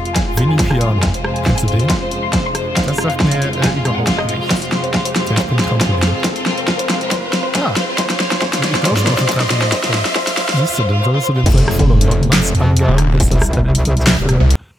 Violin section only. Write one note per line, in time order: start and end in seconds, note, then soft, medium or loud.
0.05 0.13 F4 medium
0.16 0.24 G#5 medium
0.27 0.35 F4 medium
0.37 0.46 F4 medium
0.49 0.57 G#5 medium
0.59 0.68 F4 medium
0.71 0.78 G#5 medium
0.81 0.90 F4 medium
0.92 1.00 F4 medium
1.03 1.11 G#5 medium
1.14 1.22 C5 medium
1.24 1.33 C5 medium
1.36 1.44 G#5 medium
1.46 1.55 C5 medium
1.58 1.65 G#5 medium
1.68 1.77 C5 medium
1.80 1.87 C5 medium
1.90 1.98 C6 medium
2.01 2.09 C5 medium
2.11 2.20 C5 medium
2.23 2.31 C6 medium
2.33 2.42 C5 medium
2.45 2.52 C6 medium
2.55 2.64 C5 medium
2.66 2.74 C5 medium
2.77 2.85 F5 medium
2.88 2.96 F4 medium
2.99 3.07 F4 medium
3.10 3.18 F5 medium
3.20 3.29 F4 medium
3.32 3.39 F5 medium
3.42 3.51 F4 medium
3.53 3.61 F4 medium
3.64 3.72 G#5 medium
3.75 3.83 F4 medium
3.85 3.94 F4 medium
3.97 4.05 F#5 medium
4.07 4.16 F4 medium
4.19 4.26 D#5 medium
4.29 4.38 F4 medium
4.40 4.48 F4 medium
4.51 4.59 C5 medium
4.62 4.70 F4 medium
4.72 4.81 F4 medium
4.84 4.92 C5 medium
4.94 5.03 F4 medium
5.05 5.13 C5 medium
5.16 5.24 F4 medium
5.27 5.35 F4 medium
5.37 5.46 C5 medium
5.49 5.57 F4 medium
5.59 5.68 F4 medium
5.71 5.79 C5 medium
5.81 5.90 F4 medium
5.92 6.00 C5 medium
6.03 6.11 F4 medium
6.14 6.22 F4 medium
6.24 6.33 C5 medium
6.36 6.44 F4 medium
6.46 6.55 F4 medium
6.58 6.65 C5 medium
6.68 6.77 F4 medium
6.79 6.87 C5 medium
6.90 6.98 F4 medium
7.01 7.09 F4 medium
7.11 7.20 C5 loud
7.23 7.31 F4 medium
7.33 7.42 F4 medium
7.45 7.52 C5 medium
7.55 7.64 F4 medium
7.66 7.74 C5 medium
7.77 7.85 F4 medium
7.88 7.96 F4 medium
7.98 8.07 C5 medium
8.10 8.18 F4 medium
8.20 8.29 F4 medium
8.31 8.39 C5 medium
8.42 8.50 C5 loud
8.53 8.61 F4 medium
8.63 8.72 F4 medium
8.75 8.83 C5 medium
8.85 8.94 C5 loud
8.97 9.04 F4 medium
9.07 9.16 F4 medium
9.18 9.26 C5 medium
9.29 9.37 C5 loud
9.40 9.48 F4 medium
9.50 9.59 F4 medium
9.62 9.70 C5 medium
9.72 9.81 C5 loud
9.84 9.92 F4 medium
9.94 10.03 C5 loud
10.05 10.13 F4 medium
10.16 10.24 C5 loud
10.27 10.35 F4 medium
10.37 10.46 C5 loud
10.49 10.57 F4 medium
10.59 10.68 C5 loud
10.71 10.78 F4 medium
10.81 10.90 C5 loud
10.92 11.00 F4 medium
11.03 11.11 C5 loud
11.14 11.22 F4 medium
11.24 11.33 C5 loud
11.36 11.44 F4 medium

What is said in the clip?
Vinny Piano. Kennst du den? Das sagt mir äh, überhaupt nichts. Der springt Trampolin. Ah. Ich bin auch also. schon mal auf dem Trampolin gesprungen. Siehst du, dann solltest du den vielleicht followen. Laut Max-Angaben ist das ein Influencer für